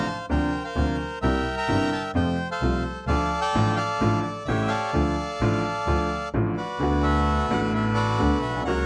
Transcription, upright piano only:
0.29 D2 C3 D3 F3 A#3 D4
0.75 D2 C3 D3 F3 A#3 D4
1.23 C2 C3 G3 A#3 E4
1.68 G1 G2 C3 G3 A#3 E4
2.15 F2 C3 F3 A3 F4
2.62 C2 C3 F3 A3 F4
3.09 D2 D3 F3 A3 F4
3.55 A1 A2 D3 F3 A3 F4
4.01 A1 A2 D3 F3 A3 F4
4.48 A1 A2 C#3 G3 A3 E4
4.93 D2 D3 F3 A3 F4
5.41 A1 A2 D3 F3 A3 F4
5.87 D2 D3 F3 A3 F4
6.34 A1 A2 D3 F3 A3 F4
6.79 D2 D3 A3 B3 F#4
7.49 A1 A2 D3 A3 B3
7.53 F#4
8.19 D2 D3 A3 B3 F#4
8.50 A#1
8.56 B1
8.62 C2 C#3
8.67 C#2 F#3 A#3 F#4

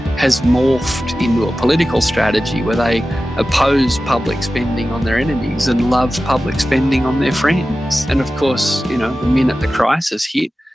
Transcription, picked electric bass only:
0.06 D2
0.44 E1
0.82 E1
1.21 E1
1.59 E1
1.97 E1
2.36 A1
2.74 E1
3.11 E1
3.50 G1
3.88 D2
4.26 G1
4.64 G1
5.02 G1
5.40 G1
5.79 G1
6.17 G1
6.55 D2
6.93 D2
7.32 D2
7.70 D2
8.08 D2
8.47 G2
8.84 D2
9.23 D2
9.61 D2

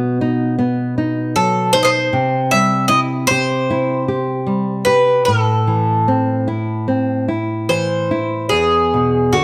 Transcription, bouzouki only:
Already playing: F#4
1.36 A4
1.73 C5
1.83 C5 D#5
2.51 E5
2.88 D#5
3.27 C5
4.85 B4
5.25 A4
7.69 C5
8.49 G#4
9.33 F#4

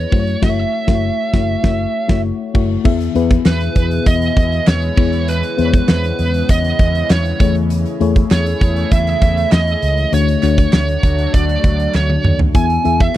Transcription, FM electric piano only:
Already playing: E3 B3 E4 G#4 B4 C#5
0.12 A3 E4 F#4 C5
0.19 C#5
0.42 A3 E4 F#4
0.49 C#5
0.87 A3 E4 F#4
0.95 C#5
1.33 A3 E4 F#4 C#5
1.63 A3 E4 F#4 C#5
2.08 A3 E4 F#4 C#5
2.54 A3 E4 F#4 C#5
2.84 E3 B3 E4 G#4 E5
3.15 B3 E4 G#4 B4
4.97 E3 B3 E4 G#4 C#5
5.57 B3 E4 G#4 C5
5.65 C#5
7.40 E3 A3 E4 G#4 C#5
8.00 A3 E4 G#4 C#5
10.12 D3 A3 D4 F#4 C#5
10.42 A3 D4 F#4 C#5
12.54 E3 B3 E4 G#4 E5
12.84 B3 E4 G#4 E5

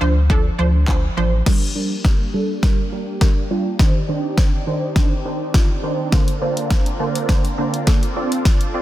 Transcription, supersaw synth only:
1.47 A#3 D4 G4
3.80 C4 D4 D#4 D5
6.12 D3 F4 A#4
8.16 D4 A4

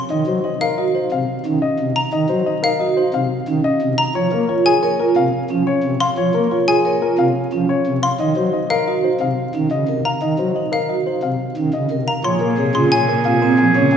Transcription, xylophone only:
Already playing: C6
0.61 F5
1.96 A#5
2.64 F5
3.98 A#5
4.66 G#5
6.00 C6
6.68 G#5
8.03 C6
8.70 F5
10.05 A#5
10.73 F5
12.08 A#5
12.24 C6
12.75 C6
12.92 G#5

